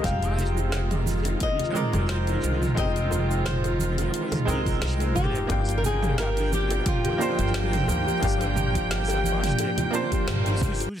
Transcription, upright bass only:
X:1
M:4/4
L:1/16
Q:"Swing 16ths" 1/4=88
K:Fdor
V:1 name="Upright bass" clef=bass
F,,,8 z3 F,,,3 C,, z | F,,,8 z2 C,,2 C,,2 A,,, F,,, | G,,,8 z3 G,,,3 D,, z | G,,,8 z4 G,,,4 |]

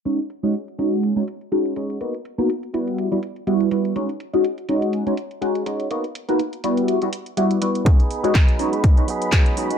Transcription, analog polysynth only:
X:1
M:4/4
L:1/16
Q:"Swing 16ths" 1/4=123
K:G#m
V:1 name="Analog polysynth"
[G,CDF] z2 [G,CDF] z2 [G,CDF]3 [G,CDF] z2 [G,CDF]2 [G,CDF]2 | [A,B,DF] z2 [A,B,DF] z2 [=G,B,EF]3 [G,B,EF] z2 [G,B,EF]2 [G,B,EF]2 | [G,CDF] z2 [G,CDF] z2 [G,CDF]3 [G,CDF] z2 [G,CDF]2 [G,CDF]2 | [A,B,DF] z2 [A,B,DF] z2 [=G,B,EF]3 [G,B,EF] z2 [G,B,EF]2 [G,B,EF]2 |
[G,CDF] z2 [G,CDF] z2 [G,CDF]3 [G,CDF] z2 [G,CDF]2 [G,CDF]2 |]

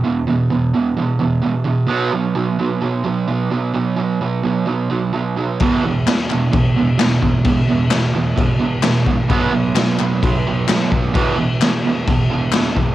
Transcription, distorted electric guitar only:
X:1
M:4/4
L:1/8
Q:1/4=130
K:Bmix
V:1 name="Distorted electric guitar" clef=bass
[E,,B,,] [E,,B,,] [E,,B,,] [E,,B,,] [E,,B,,] [E,,B,,] [E,,B,,] [E,,B,,] | [B,,F,B,] [B,,F,] [B,,F,] [B,,F,] [B,,F,] [B,,F,] [B,,F,] [B,,F,] | [B,,F,] [B,,F,] [B,,F,] [B,,F,] [B,,F,] [B,,F,] [B,,F,] [B,,F,] | [E,,B,,E,] [E,,B,,] [E,,B,,] [E,,B,,] [E,,B,,] [E,,B,,] [E,,B,,] [E,,B,,] |
[E,,B,,] [E,,B,,] [E,,B,,] [E,,B,,] [E,,B,,] [E,,B,,] [E,,B,,] [E,,B,,] | [B,,F,B,] [B,,F,] [B,,F,] [B,,F,] [B,,F,] [B,,F,] [B,,F,] [B,,F,] | [E,,B,,E,] [E,,B,,] [E,,B,,] [E,,B,,] [E,,B,,] [E,,B,,] [E,,B,,] [E,,B,,] |]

